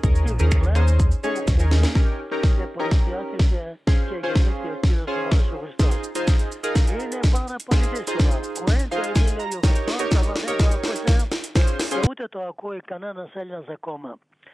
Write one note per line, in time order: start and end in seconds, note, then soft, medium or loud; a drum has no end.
0.03 0.28 D#2 loud
0.03 0.28 C#4 medium
0.03 0.28 D#4 medium
0.03 0.28 G#4 medium
0.03 0.28 A#4 medium
0.03 kick loud
0.03 shaker medium
0.15 shaker medium
0.27 0.36 A#1 medium
0.27 shaker medium
0.39 1.11 D#2 medium
0.39 0.64 C#4 medium
0.39 0.64 D#4 medium
0.39 0.64 G#4 medium
0.39 0.64 A#4 medium
0.39 shaker medium
0.51 finger snap loud
0.51 kick loud
0.51 shaker medium
0.63 shaker soft
0.75 1.08 C#4 medium
0.75 1.08 D#4 medium
0.75 1.08 G#4 medium
0.75 1.08 C5 loud
0.75 finger snap medium
0.75 shaker medium
0.88 shaker medium
0.99 kick loud
0.99 shaker medium
1.11 shaker medium
1.23 1.48 C#4 medium
1.23 1.48 D#4 medium
1.23 1.48 G#4 medium
1.23 1.48 C#5 medium
1.23 shaker soft
1.36 shaker medium
1.47 1.83 D#2 loud
1.47 kick loud
1.47 snare medium
1.47 shaker medium
1.59 1.84 C#4 medium
1.59 1.84 D#4 medium
1.59 1.84 G#4 medium
1.59 1.84 A#4 medium
1.59 shaker medium
1.71 snare medium
1.71 shaker soft
1.83 snare medium
1.83 shaker medium
1.95 2.20 C#4 medium
1.95 2.20 D#4 medium
1.95 2.20 G4 medium
1.95 2.20 A#4 medium
1.95 kick loud
1.95 snare medium
2.31 2.64 C#4 medium
2.31 2.64 D#4 medium
2.31 2.64 G4 medium
2.31 2.64 A#4 medium
2.43 kick loud
2.43 snare medium
2.79 3.44 C#4 medium
2.79 3.45 D#4 medium
2.79 3.45 G4 medium
2.79 3.45 A#4 medium
2.91 kick loud
2.91 snare medium
3.39 kick loud
3.39 snare medium
3.87 4.12 C#4 medium
3.87 4.12 F4 medium
3.87 4.12 G#4 medium
3.87 4.12 C5 medium
3.87 kick loud
3.87 snare medium
4.23 4.80 C#4 medium
4.23 4.80 F4 medium
4.23 4.80 G#4 medium
4.23 4.81 C5 medium
4.35 kick loud
4.35 snare medium
4.83 kick loud
4.83 snare medium
5.07 5.56 C#4 medium
5.07 5.56 F4 medium
5.07 5.56 G#4 medium
5.07 5.56 C5 medium
5.31 kick loud
5.31 snare medium
5.79 6.04 D#4 medium
5.79 6.04 F4 medium
5.79 6.04 G#4 medium
5.79 6.04 C5 medium
5.79 kick loud
5.79 snare medium
5.79 shaker medium
5.91 closed hi-hat medium
5.91 shaker medium
6.04 shaker medium
6.15 6.48 D#4 medium
6.15 6.48 F4 medium
6.15 6.48 G#4 medium
6.15 6.48 C5 medium
6.15 closed hi-hat medium
6.15 shaker medium
6.27 kick loud
6.27 snare medium
6.27 shaker medium
6.39 closed hi-hat soft
6.39 shaker soft
6.52 shaker medium
6.63 7.29 D#4 medium
6.63 7.29 F4 medium
6.63 7.29 G#4 medium
6.63 7.29 A#4 medium
6.63 closed hi-hat medium
6.63 shaker medium
6.75 kick loud
6.75 snare medium
6.75 shaker medium
6.87 closed hi-hat medium
6.87 shaker medium
7.00 shaker soft
7.12 closed hi-hat medium
7.12 shaker medium
7.23 kick loud
7.23 snare medium
7.23 shaker medium
7.36 closed hi-hat medium
7.36 shaker medium
7.48 shaker soft
7.60 closed hi-hat medium
7.60 shaker medium
7.71 7.96 D#4 medium
7.71 7.96 F4 medium
7.71 7.96 G#4 medium
7.71 7.96 C5 medium
7.71 kick loud
7.71 snare medium
7.71 shaker medium
7.83 closed hi-hat medium
7.83 shaker medium
7.96 shaker medium
8.07 8.64 D#4 medium
8.07 8.64 F4 medium
8.07 8.64 G#4 medium
8.07 8.65 C5 medium
8.07 closed hi-hat medium
8.07 shaker medium
8.19 kick loud
8.19 snare medium
8.19 shaker medium
8.31 closed hi-hat soft
8.31 shaker soft
8.44 shaker medium
8.56 closed hi-hat medium
8.56 shaker medium
8.67 kick loud
8.67 snare medium
8.67 shaker medium
8.79 closed hi-hat medium
8.79 shaker medium
8.91 9.40 D#4 medium
8.91 9.40 F4 medium
8.91 9.40 G#4 medium
8.91 9.40 C5 medium
8.91 9.14 F5 medium
8.91 shaker medium
9.04 closed hi-hat medium
9.04 shaker medium
9.15 9.38 G#5 medium
9.15 kick loud
9.15 snare medium
9.15 shaker medium
9.28 closed hi-hat medium
9.28 shaker medium
9.39 9.62 A#5 medium
9.39 shaker soft
9.52 closed hi-hat medium
9.52 shaker medium
9.63 9.88 D#4 medium
9.63 9.88 G4 medium
9.63 9.88 A#4 medium
9.63 9.88 C#5 medium
9.63 kick loud
9.63 snare medium
9.63 shaker medium
9.75 closed hi-hat medium
9.75 shaker medium
9.88 snare medium
9.88 shaker medium
9.99 10.32 D#4 medium
9.99 10.32 G4 medium
9.99 10.32 A#4 medium
9.99 10.32 C#5 medium
9.99 closed hi-hat medium
9.99 shaker medium
10.11 kick loud
10.11 snare medium
10.11 shaker medium
10.23 closed hi-hat soft
10.23 shaker soft
10.36 snare medium
10.36 shaker medium
10.47 11.13 D#4 medium
10.47 11.13 G4 medium
10.47 11.13 A#4 medium
10.47 11.13 C#5 medium
10.47 closed hi-hat medium
10.47 shaker medium
10.59 kick loud
10.59 snare medium
10.59 shaker medium
10.71 closed hi-hat medium
10.71 shaker medium
10.84 snare medium
10.84 shaker medium
10.96 closed hi-hat medium
10.96 shaker medium
11.07 kick loud
11.07 snare medium
11.07 shaker medium
11.20 closed hi-hat medium
11.20 shaker medium
11.32 snare medium
11.32 shaker medium
11.44 closed hi-hat medium
11.44 shaker medium
11.55 11.80 C#4 medium
11.55 11.80 F4 medium
11.55 11.80 G#4 medium
11.55 11.80 C5 loud
11.55 kick loud
11.55 snare loud
11.55 shaker medium
11.67 closed hi-hat medium
11.67 shaker medium
11.80 snare medium
11.80 open hi-hat medium
11.80 shaker medium
11.91 12.07 C#4 medium
11.91 12.07 F4 medium
11.91 12.07 G#4 medium
11.91 12.07 C5 medium
11.91 closed hi-hat medium
11.91 shaker medium
12.03 kick loud
12.03 snare medium
12.03 shaker medium